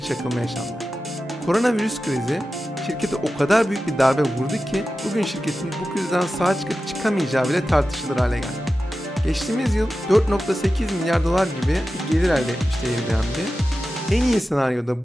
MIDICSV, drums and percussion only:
0, 0, Header, 1, 2, 480
1, 0, Start_track
1, 0, Key_signature, -1, "minor"
1, 0, Tempo, 491803
1, 1745, Time_signature, 4, 2, 24, 8
1, 14086, End_track
2, 0, Start_track
2, 0, Title_t, "Drums"
2, 64, Note_on_c, 9, 46, 99
2, 161, Note_off_c, 9, 46, 0
2, 186, Note_on_c, 9, 42, 36
2, 284, Note_off_c, 9, 42, 0
2, 304, Note_on_c, 9, 38, 47
2, 304, Note_on_c, 9, 42, 66
2, 401, Note_off_c, 9, 38, 0
2, 401, Note_off_c, 9, 42, 0
2, 427, Note_on_c, 9, 42, 39
2, 427, Note_on_c, 9, 63, 94
2, 524, Note_off_c, 9, 42, 0
2, 525, Note_off_c, 9, 63, 0
2, 544, Note_on_c, 9, 46, 105
2, 642, Note_off_c, 9, 46, 0
2, 667, Note_on_c, 9, 42, 40
2, 764, Note_off_c, 9, 42, 0
2, 785, Note_on_c, 9, 38, 49
2, 785, Note_on_c, 9, 42, 66
2, 882, Note_off_c, 9, 38, 0
2, 882, Note_off_c, 9, 42, 0
2, 907, Note_on_c, 9, 42, 38
2, 907, Note_on_c, 9, 56, 75
2, 1004, Note_off_c, 9, 42, 0
2, 1005, Note_off_c, 9, 56, 0
2, 1024, Note_on_c, 9, 46, 99
2, 1122, Note_off_c, 9, 46, 0
2, 1147, Note_on_c, 9, 42, 40
2, 1244, Note_off_c, 9, 42, 0
2, 1264, Note_on_c, 9, 38, 48
2, 1264, Note_on_c, 9, 42, 66
2, 1264, Note_on_c, 9, 56, 90
2, 1362, Note_off_c, 9, 38, 0
2, 1362, Note_off_c, 9, 42, 0
2, 1362, Note_off_c, 9, 56, 0
2, 1387, Note_on_c, 9, 42, 40
2, 1485, Note_off_c, 9, 42, 0
2, 1505, Note_on_c, 9, 46, 97
2, 1602, Note_off_c, 9, 46, 0
2, 1627, Note_on_c, 9, 42, 39
2, 1725, Note_off_c, 9, 42, 0
2, 1745, Note_on_c, 9, 38, 50
2, 1745, Note_on_c, 9, 42, 63
2, 1842, Note_off_c, 9, 38, 0
2, 1842, Note_off_c, 9, 42, 0
2, 1868, Note_on_c, 9, 42, 38
2, 1965, Note_off_c, 9, 42, 0
2, 1985, Note_on_c, 9, 46, 106
2, 2083, Note_off_c, 9, 46, 0
2, 2108, Note_on_c, 9, 42, 36
2, 2205, Note_off_c, 9, 42, 0
2, 2225, Note_on_c, 9, 38, 53
2, 2225, Note_on_c, 9, 42, 64
2, 2323, Note_off_c, 9, 38, 0
2, 2323, Note_off_c, 9, 42, 0
2, 2347, Note_on_c, 9, 42, 37
2, 2347, Note_on_c, 9, 56, 92
2, 2347, Note_on_c, 9, 63, 93
2, 2445, Note_off_c, 9, 42, 0
2, 2445, Note_off_c, 9, 56, 0
2, 2445, Note_off_c, 9, 63, 0
2, 2464, Note_on_c, 9, 46, 104
2, 2561, Note_off_c, 9, 46, 0
2, 2587, Note_on_c, 9, 42, 38
2, 2684, Note_off_c, 9, 42, 0
2, 2705, Note_on_c, 9, 38, 55
2, 2705, Note_on_c, 9, 42, 63
2, 2802, Note_off_c, 9, 38, 0
2, 2802, Note_off_c, 9, 42, 0
2, 2827, Note_on_c, 9, 42, 39
2, 2925, Note_off_c, 9, 42, 0
2, 2945, Note_on_c, 9, 46, 101
2, 3043, Note_off_c, 9, 46, 0
2, 3067, Note_on_c, 9, 42, 39
2, 3165, Note_off_c, 9, 42, 0
2, 3185, Note_on_c, 9, 38, 55
2, 3185, Note_on_c, 9, 42, 63
2, 3282, Note_off_c, 9, 38, 0
2, 3282, Note_off_c, 9, 42, 0
2, 3308, Note_on_c, 9, 42, 38
2, 3405, Note_off_c, 9, 42, 0
2, 3425, Note_on_c, 9, 46, 104
2, 3522, Note_off_c, 9, 46, 0
2, 3548, Note_on_c, 9, 42, 38
2, 3646, Note_off_c, 9, 42, 0
2, 3666, Note_on_c, 9, 38, 54
2, 3666, Note_on_c, 9, 42, 61
2, 3763, Note_off_c, 9, 38, 0
2, 3763, Note_off_c, 9, 42, 0
2, 3788, Note_on_c, 9, 42, 39
2, 3886, Note_off_c, 9, 42, 0
2, 3905, Note_on_c, 9, 46, 106
2, 4003, Note_off_c, 9, 46, 0
2, 4028, Note_on_c, 9, 42, 36
2, 4126, Note_off_c, 9, 42, 0
2, 4145, Note_on_c, 9, 38, 60
2, 4145, Note_on_c, 9, 42, 62
2, 4243, Note_off_c, 9, 38, 0
2, 4243, Note_off_c, 9, 42, 0
2, 4268, Note_on_c, 9, 42, 36
2, 4268, Note_on_c, 9, 63, 95
2, 4365, Note_off_c, 9, 63, 0
2, 4366, Note_off_c, 9, 42, 0
2, 4385, Note_on_c, 9, 46, 108
2, 4483, Note_off_c, 9, 46, 0
2, 4508, Note_on_c, 9, 42, 38
2, 4605, Note_off_c, 9, 42, 0
2, 4626, Note_on_c, 9, 38, 58
2, 4626, Note_on_c, 9, 42, 64
2, 4723, Note_off_c, 9, 38, 0
2, 4723, Note_off_c, 9, 42, 0
2, 4748, Note_on_c, 9, 42, 38
2, 4748, Note_on_c, 9, 56, 82
2, 4845, Note_off_c, 9, 42, 0
2, 4845, Note_off_c, 9, 56, 0
2, 4865, Note_on_c, 9, 46, 104
2, 4963, Note_off_c, 9, 46, 0
2, 4988, Note_on_c, 9, 42, 36
2, 5085, Note_off_c, 9, 42, 0
2, 5105, Note_on_c, 9, 38, 61
2, 5105, Note_on_c, 9, 42, 62
2, 5105, Note_on_c, 9, 56, 96
2, 5202, Note_off_c, 9, 38, 0
2, 5202, Note_off_c, 9, 42, 0
2, 5203, Note_off_c, 9, 56, 0
2, 5228, Note_on_c, 9, 42, 37
2, 5325, Note_off_c, 9, 42, 0
2, 5345, Note_on_c, 9, 46, 104
2, 5442, Note_off_c, 9, 46, 0
2, 5584, Note_on_c, 9, 38, 62
2, 5584, Note_on_c, 9, 42, 58
2, 5682, Note_off_c, 9, 38, 0
2, 5682, Note_off_c, 9, 42, 0
2, 5707, Note_on_c, 9, 42, 36
2, 5805, Note_off_c, 9, 42, 0
2, 5824, Note_on_c, 9, 46, 106
2, 5922, Note_off_c, 9, 46, 0
2, 5947, Note_on_c, 9, 42, 36
2, 6044, Note_off_c, 9, 42, 0
2, 6065, Note_on_c, 9, 38, 68
2, 6065, Note_on_c, 9, 42, 62
2, 6162, Note_off_c, 9, 38, 0
2, 6162, Note_off_c, 9, 42, 0
2, 6186, Note_on_c, 9, 42, 37
2, 6186, Note_on_c, 9, 56, 94
2, 6186, Note_on_c, 9, 63, 91
2, 6284, Note_off_c, 9, 42, 0
2, 6284, Note_off_c, 9, 56, 0
2, 6284, Note_off_c, 9, 63, 0
2, 6303, Note_on_c, 9, 46, 112
2, 6401, Note_off_c, 9, 46, 0
2, 6426, Note_on_c, 9, 42, 36
2, 6524, Note_off_c, 9, 42, 0
2, 6545, Note_on_c, 9, 38, 68
2, 6545, Note_on_c, 9, 42, 64
2, 6642, Note_off_c, 9, 38, 0
2, 6642, Note_off_c, 9, 42, 0
2, 6667, Note_on_c, 9, 42, 36
2, 6765, Note_off_c, 9, 42, 0
2, 6785, Note_on_c, 9, 46, 104
2, 6882, Note_off_c, 9, 46, 0
2, 6908, Note_on_c, 9, 42, 36
2, 7005, Note_off_c, 9, 42, 0
2, 7025, Note_on_c, 9, 38, 68
2, 7025, Note_on_c, 9, 42, 63
2, 7122, Note_off_c, 9, 38, 0
2, 7122, Note_off_c, 9, 42, 0
2, 7147, Note_on_c, 9, 42, 37
2, 7245, Note_off_c, 9, 42, 0
2, 7266, Note_on_c, 9, 46, 104
2, 7363, Note_off_c, 9, 46, 0
2, 7388, Note_on_c, 9, 42, 36
2, 7486, Note_off_c, 9, 42, 0
2, 7505, Note_on_c, 9, 38, 73
2, 7505, Note_on_c, 9, 42, 62
2, 7506, Note_on_c, 9, 36, 119
2, 7603, Note_off_c, 9, 36, 0
2, 7603, Note_off_c, 9, 38, 0
2, 7603, Note_off_c, 9, 42, 0
2, 7628, Note_on_c, 9, 42, 38
2, 7725, Note_off_c, 9, 42, 0
2, 7745, Note_on_c, 9, 38, 74
2, 7745, Note_on_c, 9, 46, 100
2, 7843, Note_off_c, 9, 38, 0
2, 7843, Note_off_c, 9, 46, 0
2, 7868, Note_on_c, 9, 42, 37
2, 7966, Note_off_c, 9, 42, 0
2, 7985, Note_on_c, 9, 38, 76
2, 7985, Note_on_c, 9, 42, 63
2, 7986, Note_on_c, 9, 36, 120
2, 8083, Note_off_c, 9, 36, 0
2, 8083, Note_off_c, 9, 38, 0
2, 8083, Note_off_c, 9, 42, 0
2, 8107, Note_on_c, 9, 63, 88
2, 8108, Note_on_c, 9, 42, 38
2, 8204, Note_off_c, 9, 63, 0
2, 8205, Note_off_c, 9, 42, 0
2, 8224, Note_on_c, 9, 38, 78
2, 8224, Note_on_c, 9, 46, 104
2, 8322, Note_off_c, 9, 38, 0
2, 8322, Note_off_c, 9, 46, 0
2, 8347, Note_on_c, 9, 42, 37
2, 8445, Note_off_c, 9, 42, 0
2, 8465, Note_on_c, 9, 38, 75
2, 8465, Note_on_c, 9, 42, 62
2, 8466, Note_on_c, 9, 36, 118
2, 8562, Note_off_c, 9, 38, 0
2, 8562, Note_off_c, 9, 42, 0
2, 8563, Note_off_c, 9, 36, 0
2, 8587, Note_on_c, 9, 42, 37
2, 8587, Note_on_c, 9, 56, 79
2, 8684, Note_off_c, 9, 56, 0
2, 8685, Note_off_c, 9, 42, 0
2, 8705, Note_on_c, 9, 38, 77
2, 8705, Note_on_c, 9, 46, 99
2, 8802, Note_off_c, 9, 38, 0
2, 8802, Note_off_c, 9, 46, 0
2, 8828, Note_on_c, 9, 42, 37
2, 8925, Note_off_c, 9, 42, 0
2, 8944, Note_on_c, 9, 56, 94
2, 8945, Note_on_c, 9, 36, 120
2, 8945, Note_on_c, 9, 38, 78
2, 8945, Note_on_c, 9, 42, 61
2, 9042, Note_off_c, 9, 38, 0
2, 9042, Note_off_c, 9, 42, 0
2, 9042, Note_off_c, 9, 56, 0
2, 9043, Note_off_c, 9, 36, 0
2, 9068, Note_on_c, 9, 42, 37
2, 9166, Note_off_c, 9, 42, 0
2, 9185, Note_on_c, 9, 38, 79
2, 9185, Note_on_c, 9, 46, 107
2, 9283, Note_off_c, 9, 38, 0
2, 9283, Note_off_c, 9, 46, 0
2, 9308, Note_on_c, 9, 42, 36
2, 9406, Note_off_c, 9, 42, 0
2, 9426, Note_on_c, 9, 36, 117
2, 9426, Note_on_c, 9, 38, 80
2, 9426, Note_on_c, 9, 42, 62
2, 9523, Note_off_c, 9, 36, 0
2, 9524, Note_off_c, 9, 38, 0
2, 9524, Note_off_c, 9, 42, 0
2, 9548, Note_on_c, 9, 42, 38
2, 9646, Note_off_c, 9, 42, 0
2, 9666, Note_on_c, 9, 38, 79
2, 9666, Note_on_c, 9, 46, 98
2, 9764, Note_off_c, 9, 38, 0
2, 9764, Note_off_c, 9, 46, 0
2, 9789, Note_on_c, 9, 42, 38
2, 9886, Note_off_c, 9, 42, 0
2, 9906, Note_on_c, 9, 36, 121
2, 9906, Note_on_c, 9, 38, 86
2, 9906, Note_on_c, 9, 42, 68
2, 10003, Note_off_c, 9, 36, 0
2, 10004, Note_off_c, 9, 38, 0
2, 10004, Note_off_c, 9, 42, 0
2, 10028, Note_on_c, 9, 42, 39
2, 10028, Note_on_c, 9, 56, 91
2, 10028, Note_on_c, 9, 63, 85
2, 10125, Note_off_c, 9, 56, 0
2, 10125, Note_off_c, 9, 63, 0
2, 10126, Note_off_c, 9, 42, 0
2, 10146, Note_on_c, 9, 38, 86
2, 10146, Note_on_c, 9, 46, 99
2, 10244, Note_off_c, 9, 38, 0
2, 10244, Note_off_c, 9, 46, 0
2, 10269, Note_on_c, 9, 42, 39
2, 10366, Note_off_c, 9, 42, 0
2, 10386, Note_on_c, 9, 36, 109
2, 10386, Note_on_c, 9, 38, 87
2, 10386, Note_on_c, 9, 42, 65
2, 10483, Note_off_c, 9, 36, 0
2, 10484, Note_off_c, 9, 38, 0
2, 10484, Note_off_c, 9, 42, 0
2, 10508, Note_on_c, 9, 42, 38
2, 10606, Note_off_c, 9, 42, 0
2, 10625, Note_on_c, 9, 38, 86
2, 10625, Note_on_c, 9, 46, 101
2, 10723, Note_off_c, 9, 38, 0
2, 10723, Note_off_c, 9, 46, 0
2, 10748, Note_on_c, 9, 42, 37
2, 10846, Note_off_c, 9, 42, 0
2, 10865, Note_on_c, 9, 38, 88
2, 10865, Note_on_c, 9, 42, 64
2, 10866, Note_on_c, 9, 36, 121
2, 10963, Note_off_c, 9, 36, 0
2, 10963, Note_off_c, 9, 38, 0
2, 10963, Note_off_c, 9, 42, 0
2, 10988, Note_on_c, 9, 42, 38
2, 11085, Note_off_c, 9, 42, 0
2, 11105, Note_on_c, 9, 38, 90
2, 11105, Note_on_c, 9, 46, 98
2, 11203, Note_off_c, 9, 38, 0
2, 11203, Note_off_c, 9, 46, 0
2, 11228, Note_on_c, 9, 42, 38
2, 11326, Note_off_c, 9, 42, 0
2, 11346, Note_on_c, 9, 36, 117
2, 11346, Note_on_c, 9, 38, 86
2, 11346, Note_on_c, 9, 42, 67
2, 11443, Note_off_c, 9, 36, 0
2, 11443, Note_off_c, 9, 38, 0
2, 11443, Note_off_c, 9, 42, 0
2, 11468, Note_on_c, 9, 38, 85
2, 11468, Note_on_c, 9, 42, 41
2, 11566, Note_off_c, 9, 38, 0
2, 11566, Note_off_c, 9, 42, 0
2, 11586, Note_on_c, 9, 38, 90
2, 11586, Note_on_c, 9, 46, 100
2, 11683, Note_off_c, 9, 38, 0
2, 11683, Note_off_c, 9, 46, 0
2, 11708, Note_on_c, 9, 38, 82
2, 11708, Note_on_c, 9, 42, 41
2, 11806, Note_off_c, 9, 38, 0
2, 11806, Note_off_c, 9, 42, 0
2, 11825, Note_on_c, 9, 38, 96
2, 11825, Note_on_c, 9, 42, 70
2, 11826, Note_on_c, 9, 36, 121
2, 11923, Note_off_c, 9, 36, 0
2, 11923, Note_off_c, 9, 38, 0
2, 11923, Note_off_c, 9, 42, 0
2, 11947, Note_on_c, 9, 63, 90
2, 11948, Note_on_c, 9, 38, 83
2, 11948, Note_on_c, 9, 42, 39
2, 12045, Note_off_c, 9, 63, 0
2, 12046, Note_off_c, 9, 38, 0
2, 12046, Note_off_c, 9, 42, 0
2, 12065, Note_on_c, 9, 38, 97
2, 12065, Note_on_c, 9, 46, 103
2, 12163, Note_off_c, 9, 38, 0
2, 12163, Note_off_c, 9, 46, 0
2, 12187, Note_on_c, 9, 38, 87
2, 12187, Note_on_c, 9, 42, 42
2, 12285, Note_off_c, 9, 38, 0
2, 12285, Note_off_c, 9, 42, 0
2, 12305, Note_on_c, 9, 36, 112
2, 12305, Note_on_c, 9, 38, 100
2, 12305, Note_on_c, 9, 42, 70
2, 12402, Note_off_c, 9, 38, 0
2, 12402, Note_off_c, 9, 42, 0
2, 12403, Note_off_c, 9, 36, 0
2, 12427, Note_on_c, 9, 38, 88
2, 12427, Note_on_c, 9, 42, 41
2, 12427, Note_on_c, 9, 56, 76
2, 12524, Note_off_c, 9, 38, 0
2, 12524, Note_off_c, 9, 42, 0
2, 12524, Note_off_c, 9, 56, 0
2, 12545, Note_on_c, 9, 38, 96
2, 12545, Note_on_c, 9, 46, 101
2, 12642, Note_off_c, 9, 38, 0
2, 12642, Note_off_c, 9, 46, 0
2, 12668, Note_on_c, 9, 38, 85
2, 12668, Note_on_c, 9, 42, 41
2, 12765, Note_off_c, 9, 38, 0
2, 12765, Note_off_c, 9, 42, 0
2, 12784, Note_on_c, 9, 56, 91
2, 12785, Note_on_c, 9, 36, 122
2, 12785, Note_on_c, 9, 38, 100
2, 12785, Note_on_c, 9, 42, 69
2, 12882, Note_off_c, 9, 56, 0
2, 12883, Note_off_c, 9, 36, 0
2, 12883, Note_off_c, 9, 38, 0
2, 12883, Note_off_c, 9, 42, 0
2, 12908, Note_on_c, 9, 38, 89
2, 12908, Note_on_c, 9, 42, 40
2, 13006, Note_off_c, 9, 38, 0
2, 13006, Note_off_c, 9, 42, 0
2, 13026, Note_on_c, 9, 38, 97
2, 13026, Note_on_c, 9, 46, 101
2, 13123, Note_off_c, 9, 38, 0
2, 13123, Note_off_c, 9, 46, 0
2, 13148, Note_on_c, 9, 38, 84
2, 13148, Note_on_c, 9, 42, 39
2, 13245, Note_off_c, 9, 38, 0
2, 13245, Note_off_c, 9, 42, 0
2, 13265, Note_on_c, 9, 36, 123
2, 13265, Note_on_c, 9, 38, 98
2, 13265, Note_on_c, 9, 42, 71
2, 13363, Note_off_c, 9, 36, 0
2, 13363, Note_off_c, 9, 38, 0
2, 13363, Note_off_c, 9, 42, 0
2, 13387, Note_on_c, 9, 38, 94
2, 13387, Note_on_c, 9, 42, 43
2, 13387, Note_on_c, 9, 63, 82
2, 13484, Note_off_c, 9, 63, 0
2, 13485, Note_off_c, 9, 38, 0
2, 13485, Note_off_c, 9, 42, 0
2, 13505, Note_on_c, 9, 38, 100
2, 13505, Note_on_c, 9, 46, 102
2, 13603, Note_off_c, 9, 38, 0
2, 13603, Note_off_c, 9, 46, 0
2, 13627, Note_on_c, 9, 38, 86
2, 13627, Note_on_c, 9, 42, 40
2, 13725, Note_off_c, 9, 38, 0
2, 13725, Note_off_c, 9, 42, 0
2, 13745, Note_on_c, 9, 36, 122
2, 13745, Note_on_c, 9, 38, 104
2, 13745, Note_on_c, 9, 42, 70
2, 13842, Note_off_c, 9, 38, 0
2, 13842, Note_off_c, 9, 42, 0
2, 13843, Note_off_c, 9, 36, 0
2, 13867, Note_on_c, 9, 38, 89
2, 13867, Note_on_c, 9, 42, 42
2, 13867, Note_on_c, 9, 56, 89
2, 13867, Note_on_c, 9, 63, 97
2, 13964, Note_off_c, 9, 56, 0
2, 13964, Note_off_c, 9, 63, 0
2, 13965, Note_off_c, 9, 38, 0
2, 13965, Note_off_c, 9, 42, 0
2, 13984, Note_on_c, 9, 38, 107
2, 13984, Note_on_c, 9, 46, 104
2, 14082, Note_off_c, 9, 38, 0
2, 14082, Note_off_c, 9, 46, 0
2, 14086, End_track
0, 0, End_of_file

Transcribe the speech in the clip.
çakılma yaşandı. Koronavirüs krizi şirkete o kadar büyük bir darbe vurdu ki bugün şirketin bu krizden sağ çıkıp çıkamayacağı bile tartışılır hale geldi. Geçtiğimiz yıl 4.8 milyar dolar gibi bir gelir elde etmişti Airbnb. En iyi senaryoda